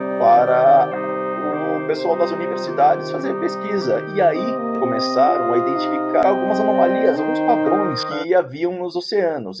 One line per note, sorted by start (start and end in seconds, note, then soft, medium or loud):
0.00 3.98 C3 soft
0.00 0.34 G3 soft
0.00 0.36 C4 soft
0.00 0.35 D#4 soft
0.00 0.93 D5 medium
0.33 0.94 D#3 soft
0.33 0.93 D#4 soft
0.33 0.96 G4 soft
0.91 1.53 G3 soft
0.91 2.06 D#4 soft
0.91 1.55 D#4 soft
0.91 3.23 C5 soft
1.52 1.92 D#3 soft
1.52 1.93 G4 soft
2.08 2.67 G3 soft
2.08 2.69 D#4 soft
2.08 3.26 F4 soft
2.66 3.24 D#3 soft
2.66 3.26 G4 soft
3.22 3.82 G3 soft
3.22 3.83 D#4 soft
3.22 4.33 G4 soft
3.80 4.33 D#3 soft
3.80 4.33 G4 soft
4.33 7.18 C3 medium
4.33 4.60 C4 medium
4.33 5.32 D#5 soft
4.33 6.25 D#5 medium
4.58 4.83 A#3 medium
4.82 5.30 C4 medium
5.28 5.77 F4 medium
5.28 6.07 F5 soft
5.76 6.24 D#4 medium
6.22 7.18 C4 medium
6.22 6.66 G4 soft
6.22 6.71 D#5 soft
6.22 7.17 G5 soft
6.69 7.15 D5 soft
6.69 7.19 D#5 medium
7.16 8.10 D#3 soft
7.16 7.93 D#4 medium
7.16 8.11 C5 soft
7.16 7.68 C5 medium
7.16 7.67 G5 soft
7.65 8.12 A#4 medium
7.65 8.13 D#5 soft
8.09 8.26 D3 medium
8.09 8.26 D4 medium
8.09 8.26 B4 soft
8.09 8.26 B4 medium
8.09 8.26 F5 soft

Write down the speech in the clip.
para o pessoal das universidades fazer pesquisa. E aí começaram a identificar algumas anomalias, alguns padrões que haviam nos oceanos.